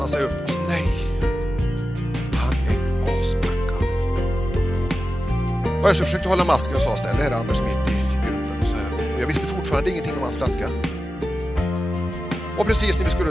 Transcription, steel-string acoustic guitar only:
0.00 1.20 D3 medium
0.00 0.47 F3 medium
0.00 0.10 A#3 medium
0.00 0.84 G4 medium
0.11 1.58 A#3 medium
0.48 1.95 F3 medium
0.84 2.31 G4 medium
1.21 2.77 D3 medium
1.59 2.77 A#3 medium
1.95 2.69 F3 medium
2.32 3.80 G4 medium
2.70 4.15 F3 medium
3.06 3.41 C4 medium
3.43 4.52 C4 medium
3.80 5.28 G4 medium
4.16 5.72 F3 medium
4.53 4.89 C4 medium
4.91 5.72 C4 medium
5.28 6.75 G4 medium
6.02 7.50 A#3 medium
6.39 7.87 G3 medium
6.75 9.39 G4 medium
7.13 8.24 D#3 medium
7.50 8.99 A#3 medium
7.87 9.36 G3 medium
8.25 8.61 D3 medium
8.62 10.09 D3 medium
8.99 10.46 A#3 medium
9.36 10.84 F3 medium
9.73 11.20 G4 medium
10.10 11.65 D3 medium
10.47 11.65 A#3 medium
10.84 11.57 F3 medium
11.21 11.65 G4 medium
11.58 13.04 F3 medium
11.94 12.31 C4 medium
12.31 13.28 C4 medium
12.69 13.28 A4 medium
13.05 13.28 F3 medium

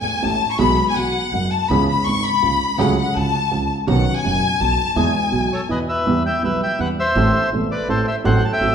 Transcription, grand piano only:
0.22 0.38 A1 medium
0.22 0.38 A2 medium
0.58 0.74 B1 medium
0.58 0.74 B2 medium
0.58 0.74 E3 medium
0.58 0.74 G#3 medium
0.58 0.74 B3 medium
0.58 0.74 G#4 medium
0.96 1.11 B1 soft
0.96 1.11 B2 soft
1.33 1.49 F#1 soft
1.33 1.48 F#2 soft
1.70 1.85 C#2 medium
1.70 1.85 C#3 medium
1.70 1.85 E3 medium
1.70 1.85 B3 medium
1.70 1.85 C#4 medium
1.70 1.85 G#4 medium
2.07 2.22 G#1 medium
2.07 2.22 G#2 soft
2.42 2.58 C#2 medium
2.42 2.58 C#3 medium
2.78 2.94 C#2 medium
2.78 2.94 C#3 medium
2.78 2.94 F#3 medium
2.78 2.94 A3 medium
2.78 2.94 C#4 medium
2.78 2.94 G#4 medium
3.15 3.31 C#2 soft
3.15 3.30 C#3 medium
3.51 3.67 C#2 medium
3.51 3.67 C#3 medium
3.87 4.03 B1 medium
3.87 4.03 B2 medium
3.87 4.03 D#3 medium
3.87 4.03 B3 medium
3.87 4.03 C#4 medium
3.87 4.03 F#4 medium
4.25 4.39 F#1 medium
4.25 4.40 F#2 medium
4.61 4.75 B1 medium
4.61 4.75 B2 medium
4.96 5.11 E2 medium
4.96 5.11 E3 medium
4.96 5.11 G#3 medium
4.96 5.11 B3 medium
4.96 5.11 G#4 medium
5.32 5.47 B1 medium
5.32 5.47 B2 soft
5.69 5.85 E2 medium
5.69 5.85 E3 medium
6.06 6.22 E2 medium
6.06 6.22 E3 medium
6.06 6.22 G3 medium
6.06 6.22 B3 medium
6.06 6.22 G4 medium
6.43 6.59 B1 soft
6.43 6.59 B2 soft
6.43 6.58 E3 soft
6.43 6.59 G3 soft
6.43 6.59 B3 soft
6.43 6.59 G4 soft
6.79 6.95 E2 medium
6.79 6.95 E3 soft
6.79 6.95 G3 soft
6.79 6.95 B3 soft
6.79 6.95 G4 medium
7.16 7.32 A1 medium
7.16 7.32 A2 medium
7.16 7.32 E3 medium
7.16 7.32 A3 medium
7.16 7.32 C4 medium
7.16 7.32 A4 medium
7.53 7.68 E1 soft
7.53 7.68 E2 soft
7.53 7.68 E3 soft
7.53 7.68 A3 soft
7.53 7.68 C4 soft
7.53 7.68 A4 soft
7.89 8.04 A1 medium
7.89 8.04 A2 soft
7.89 8.04 E3 soft
7.89 8.04 A3 soft
7.89 8.04 C4 soft
7.89 8.04 A4 soft
8.24 8.40 A1 medium
8.24 8.40 A2 medium
8.24 8.40 F#3 medium
8.24 8.40 A3 medium
8.24 8.40 C4 medium
8.24 8.40 A4 medium
8.61 8.74 A1 soft
8.61 8.74 A2 soft
8.61 8.74 F#3 soft
8.61 8.74 A3 soft
8.61 8.74 C4 soft
8.61 8.74 A4 soft

